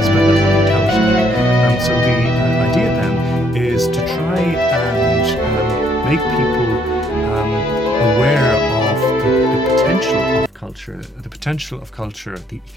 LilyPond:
<<
  \new Staff \with { instrumentName = "Violin section" } { \time 4/4 \key e \minor \tempo 4 = 139 d''4. e''8 \tuplet 3/2 { fis''4 e''8 } dis''4 | dis''4 e''2 r4 | b'8. d''16 \tuplet 3/2 { c''4 b'8 } e''8 d''8 e''8. d''16 | c''8. b'16 a'2. |
r4 b'8. c''16 d''4 e''4 | d''8 c''8 b'8 a'8 c''8 d''8 e''4 | }
  \new Staff \with { instrumentName = "Viola section" } { \time 4/4 \key e \minor <e e'>2 <fis e'>4 <fis b>4 | <e b>4 <e b>2~ <e b>8 r8 | g'4 e'4 g'2 | a'2 fis'4 fis'4 |
gis'2 b'4 gis'4 | a'4 g'4 a'4 a'4 | }
  \new Staff \with { instrumentName = "Violin section" } { \time 4/4 \key e \minor <g' b'>2 <fis' c''>4 <fis' b'>4 | <g' b'>4 <g' b'>2~ <g' b'>8 r8 | r8 <b g'>4 <b g'>4 <b g'>4 <b g'>8 | <d' fis'>8 <d' fis'>4 <d' fis'>8 <b fis'>8 <b fis'>4 <b fis'>8 |
<e' gis'>8 <e' gis'>4 <e' gis'>4 <e' gis'>4 <e' gis'>8 | r8 <e' a'>4 <e' a'>4 <e' a'>4 <e' a'>8 | }
  \new Staff \with { instrumentName = "Cello section" } { \clef bass \time 4/4 \key e \minor g,2 a,4 b,4 | e,2.~ e,8 r8 | e,4 e,4 e,4 e,4 | d,4 d,4 dis,4 dis,4 |
d,4 d,4 d,4 d,4 | c4 c4 c4 c4 | }
  \new Staff \with { instrumentName = "Double bass section" } { \clef bass \time 4/4 \key e \minor g,,2 a,,4 b,,4 | e,,2.~ e,,8 r8 | e,,4 r2. | d,4 r4 dis,4 r4 |
d,4 r2. | c,4 r2. | }
>>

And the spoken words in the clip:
spend that money intelligently. Um, so the idea then is to try and um, make people um, aware of the, the potential of culture, the potential of culture, the